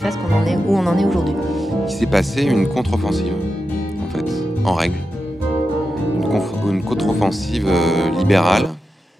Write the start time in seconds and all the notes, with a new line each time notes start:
Already playing: G#3 D4 F4 A#4
0.00 A#2 F3 G#3 D4
0.27 G#2 A#2 F3 G#3 D4 G#4 A#4 F5
0.45 D#2 D3 G3 C4 F4
0.56 D#2 D#3 G3 D4 F4
0.72 muted upright bass stroke
0.83 F2 D#3 F3 G3 A#3 D4 F4
0.87 D4 G4
1.03 D3 G3 C4 F4
1.13 D#2 D#3 G3 A#3 D4 F4
1.17 F4
1.29 F3 G3 A#3 D4, muted upright bass stroke
1.40 D#2 D#3 G3 D4 F4
1.59 E3 G3 A#3 C4
1.69 C2 C3 E3 G3 A#3 C#4 E4
1.97 C#2 C3 E3 A#3 C#4
2.26 A#1 C3 E3 A#3 C#4
2.43 G3 A#3 C#4 G4
2.55 C#2 C3 E3 A#3 C#4
2.71 muted upright bass stroke
2.84 F2 F3 G#3 D#4 G4
3.01 F3 A#3 D#4 G4
3.11 D#2 F3 G#3 D#4 G4
3.40 D2 F3 G#3 D#4 G4
3.69 D#2 F3 G#3 D#4 G4
3.97 F2 C#3 B3 F4 G4
4.08 C#2
4.13 B1 F3 A#3 D#4 G4
4.26 A#2 C#3 B3 F4 G4
4.55 G#2 C#3 B3 F4 G4
4.65 F2
4.76 C#2
4.84 F2 C#3 B3 F4 G4
5.11 C2 C3 D#3 A#3 D4
5.40 D#2 C3 D#3 A#3 D4 D#4 G4 C5
5.57 muted upright bass stroke
5.68 D2 C3 D#3 G3 A#3 D4 D#4 A#4
5.84 D#3 A#3 D4 G4
5.96 A#1 C3 D#3 F3 A#3 D4 D#4 G4
6.13 F#3 A3 C#4 E4
6.23 A1 F#2 E3 F#3 A3 B3 C#4 E4 G#4
6.40 muted upright bass stroke
6.52 G#1 F#2 E3 A3 C#4
6.80 B1 B2 D#3 A3 C#4
6.96 D#3 G#3 C#4 F4
7.08 A1 B2 D#3 A3 C#4
7.25 muted upright bass stroke
7.37 C#2 C#3 F3 C4 D#4
7.64 D#2 C#3 F3 C4 D#4 G4
7.76 C#2
7.83 C2 F3 A#3 D#4 G4
7.94 F2 C#3 F3 G#3 C4 D#4 F4
8.11 D#3 F3 G#3 C4, muted upright bass stroke
8.22 G#2 C#3 D#3 F3 G#3 C4 C#4 D#4
8.40 G3 G#3 C4 D#4
8.50 F2 F3 G#3 A#3 D#4 G4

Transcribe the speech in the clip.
fasse qu'on en est où on en est aujourd'hui? Il s'est passé une contre-offensive, en fait, en règle, une, une contre-offensive euh, libérale